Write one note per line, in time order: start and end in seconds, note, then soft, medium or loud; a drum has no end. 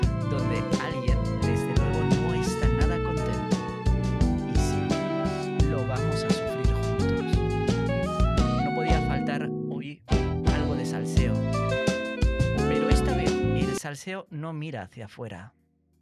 0.01 0.59 A1 loud
0.01 0.99 C3 medium
0.01 0.99 G3 medium
0.01 1.00 A3 medium
0.01 1.01 E4 medium
0.01 1.40 C5 medium
0.01 1.40 C6 medium
0.01 kick loud
0.01 closed hi-hat medium
0.01 muted conga soft
0.06 0.24 E4 medium
0.21 0.44 D4 medium
0.21 closed hi-hat soft
0.37 0.66 B2 medium
0.37 0.66 D3 medium
0.37 0.66 D4 medium
0.37 closed hi-hat medium
0.37 muted conga soft
0.42 0.75 E4 medium
0.55 closed hi-hat medium
0.71 1.01 A2 medium
0.71 1.01 G3 medium
0.71 1.01 C4 medium
0.71 snare loud
0.71 closed hi-hat loud
0.71 high conga medium
0.90 muted picked electric bass stroke soft
0.90 closed hi-hat soft
1.08 1.36 A1 medium
1.08 1.73 C#3 medium
1.08 1.73 A#3 medium
1.08 1.73 E4 medium
1.08 kick medium
1.08 closed hi-hat medium
1.25 closed hi-hat medium
1.41 1.56 F#1 loud
1.41 1.66 C#3 medium
1.41 1.66 F#3 medium
1.41 1.67 A#3 medium
1.41 2.79 A#3 medium
1.41 1.68 E4 medium
1.41 1.79 G#4 medium
1.41 2.79 A#5 medium
1.41 closed hi-hat medium
1.41 muted conga medium
1.59 muted picked electric bass stroke soft
1.59 closed hi-hat soft
1.76 2.05 G#1 medium
1.76 2.05 A#2 medium
1.76 2.49 C#3 medium
1.76 2.49 F#3 medium
1.76 2.05 F#3 medium
1.76 2.50 A#3 medium
1.76 2.05 C#4 medium
1.76 2.48 F#4 medium
1.76 2.51 F#4 medium
1.76 kick loud
1.76 closed hi-hat medium
1.76 muted conga soft
1.93 closed hi-hat medium
2.11 2.40 A#1 medium
2.11 snare loud
2.11 closed hi-hat medium
2.11 high conga medium
2.29 closed hi-hat soft
2.46 3.51 A4 loud
2.46 open hi-hat medium
2.46 high conga medium
2.63 2.78 A#1 loud
2.63 kick medium
2.63 closed hi-hat soft
2.80 3.37 B1 loud
2.80 3.77 B2 medium
2.80 3.78 F#3 medium
2.80 3.78 A3 medium
2.80 2.89 D4 medium
2.80 4.18 A4 medium
2.80 4.18 A5 medium
2.80 kick loud
2.80 closed hi-hat loud
2.80 muted conga medium
2.90 3.82 D#4 medium
3.16 3.44 B2 medium
3.16 3.44 A3 medium
3.16 3.44 D#4 medium
3.16 closed hi-hat medium
3.16 muted conga soft
3.33 closed hi-hat medium
3.51 3.79 D#3 medium
3.51 3.79 B3 medium
3.51 3.79 F#4 medium
3.51 snare loud
3.51 closed hi-hat loud
3.51 high conga medium
3.68 muted picked electric bass stroke soft
3.68 closed hi-hat soft
3.86 4.15 B1 medium
3.86 4.52 B2 medium
3.86 4.52 G3 medium
3.86 4.52 D4 medium
3.86 kick medium
3.86 closed hi-hat medium
4.04 snare soft
4.04 closed hi-hat medium
4.19 4.35 E2 loud
4.19 4.44 D3 medium
4.19 5.57 G3 medium
4.19 4.45 G3 medium
4.19 4.45 B3 medium
4.19 4.46 E4 medium
4.19 5.57 G5 medium
4.19 kick loud
4.19 closed hi-hat medium
4.19 muted conga medium
4.37 muted picked electric bass stroke soft
4.37 closed hi-hat soft
4.54 4.84 G2 medium
4.54 4.83 B2 medium
4.54 5.27 D3 medium
4.54 5.28 G3 medium
4.54 4.84 G3 medium
4.54 5.28 B3 medium
4.54 5.29 D4 medium
4.54 4.83 E4 medium
4.54 4.89 F#4 medium
4.54 kick medium
4.54 closed hi-hat medium
4.54 muted conga soft
4.72 closed hi-hat medium
4.90 5.40 B2 medium
4.90 5.40 G3 loud
4.90 5.40 E4 loud
4.90 5.07 E4 medium
4.90 snare loud
4.90 closed hi-hat medium
4.90 high conga medium
5.09 5.28 E4 medium
5.25 5.63 F#4 medium
5.25 open hi-hat medium
5.25 high conga medium
5.43 closed hi-hat medium
5.58 6.16 A1 loud
5.58 6.55 E3 medium
5.58 6.56 A3 medium
5.58 6.56 C4 medium
5.58 6.96 E4 medium
5.58 6.57 G4 medium
5.58 5.99 G4 medium
5.58 6.95 E5 medium
5.58 kick loud
5.58 closed hi-hat loud
5.58 muted conga soft
5.78 closed hi-hat soft
5.96 6.51 A4 loud
5.96 closed hi-hat medium
6.12 closed hi-hat medium
6.29 snare loud
6.29 closed hi-hat medium
6.29 high conga medium
6.46 6.66 G4 medium
6.46 muted picked electric bass stroke soft
6.46 closed hi-hat soft
6.64 6.93 A1 medium
6.64 7.03 G4 medium
6.64 kick medium
6.64 closed hi-hat medium
6.83 snare soft
6.83 closed hi-hat medium
6.98 7.13 F#1 loud
6.98 7.23 E3 medium
6.98 7.23 A#3 medium
6.98 7.24 C#4 medium
6.98 7.25 F#4 medium
6.98 8.35 G#4 medium
6.98 8.35 G#5 medium
6.98 closed hi-hat medium
6.98 muted conga medium
7.02 7.22 A#4 loud
7.17 7.38 F#4 medium
7.17 closed hi-hat soft
7.32 7.62 G#1 medium
7.32 8.05 E3 medium
7.32 8.06 A#3 medium
7.32 8.07 C#4 medium
7.32 8.07 F#4 medium
7.32 7.73 G#4 loud
7.32 kick loud
7.32 closed hi-hat medium
7.32 muted conga medium
7.50 closed hi-hat medium
7.68 7.97 A#1 loud
7.68 7.87 A#4 medium
7.68 snare loud
7.68 closed hi-hat medium
7.68 high conga medium
7.86 8.08 C#5 loud
7.86 closed hi-hat soft
8.03 8.26 D#5 loud
8.03 open hi-hat medium
8.03 high conga medium
8.20 8.34 A#1 medium
8.20 kick medium
8.20 closed hi-hat medium
8.25 8.43 E5 loud
8.36 8.62 B1 loud
8.36 8.61 D#3 medium
8.36 8.62 A3 loud
8.36 8.62 B3 loud
8.36 8.61 F#4 medium
8.36 8.63 F#4 loud
8.36 8.61 F#5 medium
8.36 kick loud
8.36 snare loud
8.36 crash medium
8.41 8.61 D#5 loud
8.59 9.27 F#5 loud
8.88 9.14 B1 loud
8.88 9.13 D#3 loud
8.88 9.13 A3 medium
8.88 9.14 B3 medium
8.88 9.13 F#4 loud
8.88 9.15 F#4 loud
8.88 9.13 F#5 loud
8.88 kick loud
8.88 snare loud
10.11 10.36 E1 loud
10.11 10.30 B2 medium
10.11 10.35 E3 loud
10.11 10.30 G3 medium
10.11 10.36 B3 loud
10.11 10.36 D4 loud
10.11 10.30 E4 medium
10.11 10.35 G4 medium
10.11 10.37 G4 loud
10.11 10.35 G5 medium
10.11 kick loud
10.11 snare loud
10.45 10.71 E1 loud
10.45 10.65 B2 medium
10.45 10.70 E3 loud
10.45 10.65 G3 loud
10.45 10.71 B3 loud
10.45 10.71 D4 loud
10.45 10.65 E4 medium
10.45 10.70 G4 medium
10.45 10.72 G4 loud
10.45 10.70 G5 loud
10.45 kick loud
10.45 snare loud
10.45 crash medium
11.15 11.73 A1 loud
11.15 12.12 A3 medium
11.15 12.13 C4 medium
11.15 12.19 E4 medium
11.15 12.14 E4 medium
11.15 12.14 G4 medium
11.15 12.14 C5 loud
11.15 12.18 E5 medium
11.15 kick loud
11.15 closed hi-hat loud
11.15 muted conga medium
11.35 closed hi-hat soft
11.53 11.69 D5 loud
11.53 closed hi-hat medium
11.69 12.12 C5 loud
11.69 closed hi-hat medium
11.87 snare loud
11.87 closed hi-hat loud
11.87 high conga medium
12.05 closed hi-hat soft
12.17 12.26 B4 medium
12.21 12.58 C5 loud
12.21 muted picked electric bass stroke soft
12.21 kick loud
12.21 closed hi-hat medium
12.39 12.53 A1 medium
12.39 snare soft
12.39 closed hi-hat medium
12.39 low conga medium
12.55 12.70 D2 medium
12.55 12.83 A3 medium
12.55 12.84 C4 medium
12.55 12.84 D4 medium
12.55 13.58 F#4 medium
12.55 12.85 F#4 medium
12.55 12.85 C5 medium
12.55 13.59 F#5 loud
12.55 closed hi-hat medium
12.55 muted conga medium
12.59 13.06 A4 loud
12.74 muted picked electric bass stroke soft
12.74 closed hi-hat soft
12.90 13.19 C2 loud
12.90 13.62 A3 medium
12.90 13.63 C4 medium
12.90 13.63 D4 medium
12.90 13.64 F#4 medium
12.90 13.64 C5 medium
12.90 kick medium
12.90 closed hi-hat medium
12.90 muted conga medium
13.09 13.64 F#4 medium
13.09 closed hi-hat medium
13.26 muted picked electric bass stroke soft
13.26 snare loud
13.26 closed hi-hat medium
13.26 high conga medium
13.44 13.57 A1 medium
13.61 13.78 G4 loud
13.61 open hi-hat medium
13.61 high conga medium